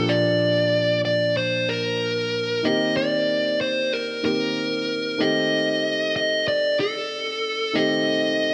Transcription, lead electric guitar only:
0.00 0.11 A4 medium
0.09 1.00 D5 medium
1.05 1.34 D5 medium
1.37 1.69 C5 medium
1.69 2.67 A#4 medium
2.65 2.96 D#5 medium
2.97 3.61 D5 loud
3.61 3.93 C5 medium
3.93 4.24 A#4 medium
4.25 5.23 A#4 medium
5.21 6.15 D#5 medium
6.16 6.45 D#5 medium
6.48 6.77 D5 medium
6.80 7.78 A4 medium
7.76 8.54 D#5 medium

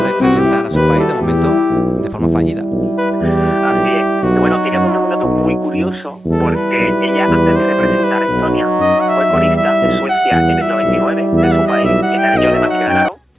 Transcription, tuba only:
0.20 0.48 C2 medium
0.71 0.98 D#2 loud
1.21 1.48 E2 medium
1.70 1.98 B1 medium
2.20 2.48 E2 medium
2.71 2.85 B1 medium
3.21 3.50 E2 medium
3.70 3.85 B1 medium
4.23 4.51 B1 loud
4.73 4.87 F#2 medium
5.24 5.52 B1 loud
5.74 5.89 F#2 medium
6.25 6.53 E2 loud
6.77 6.91 B1 medium
7.28 7.56 E2 loud
7.79 7.93 B1 medium
8.29 8.57 B1 medium
8.79 8.94 F#2 medium
9.31 9.59 E2 medium
9.82 9.96 B1 medium
10.31 10.59 E2 medium
10.84 10.98 B1 medium
11.32 11.61 E2 loud
11.84 11.98 B1 loud
12.34 12.63 B1 loud
12.87 13.01 F#2 medium

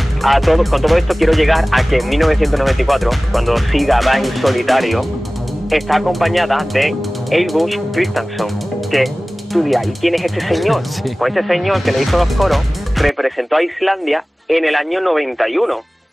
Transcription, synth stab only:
5.13 5.22 D#3 medium
5.13 5.22 B3 medium
5.13 5.22 G#4 medium
6.93 7.01 D#3 medium
6.93 7.01 B3 medium
6.93 7.01 G#4 medium
8.72 8.81 D#3 medium
8.72 8.81 B3 medium
8.72 8.81 G#4 medium
10.51 10.60 D#3 medium
10.51 10.60 B3 medium
10.51 10.60 G#4 medium
12.30 12.39 D#3 medium
12.30 12.39 B3 medium
12.30 12.39 G#4 medium

